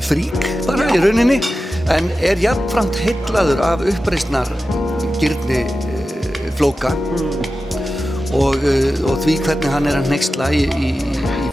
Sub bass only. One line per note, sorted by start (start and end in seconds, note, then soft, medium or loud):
0.00 0.30 C#2 medium
0.35 1.39 D#1 medium
1.71 2.21 D#2 loud
2.26 3.58 A#1 loud
3.62 3.84 A#1 loud
3.90 4.61 A#1 loud
4.59 6.03 C#2 medium
6.35 6.71 C#2 medium
6.77 6.87 F1 medium
6.89 7.94 D#1 loud
7.98 9.03 C#2 medium
9.08 10.12 D#1 loud
10.44 10.94 D#2 loud
10.98 11.51 A#1 loud